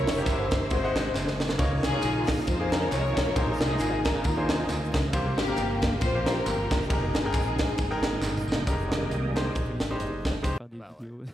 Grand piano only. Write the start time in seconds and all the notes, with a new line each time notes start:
Already playing: C3
0.17 A#3 C#4 D#4 G4
0.23 E4
0.71 G#2 G#3 D#4 F#4 C5
0.84 G#3 C5 D#5 F#5
1.58 C#3 A#3 D#4 F4 C#5
1.93 A#3 D#4 F4 C#5
2.60 A#3 D#4 F4 G#4
3.36 A#2 A#3 D#4 G#4 C5
3.72 A#3 D#4 G#4 D#5
4.37 A#3 D4 G#4 C5
4.43 D#4
5.13 C3 A#3 F4 G4 C5
5.48 A#3 F4 G4 A#4
6.14 A#3 F4 G4 C5
6.90 G#3 D#4 G4 A#4
7.25 G#3 D#4 A#4 G5
7.91 G#3 D#4 A#4 G5
8.67 G3 D#4 G4 A#4
8.72 G#3
9.36 G#3 D#4 G4 C5
9.90 G3 D#4 G4 C5
9.96 G#3
10.43 G#3 D#4 G4 C5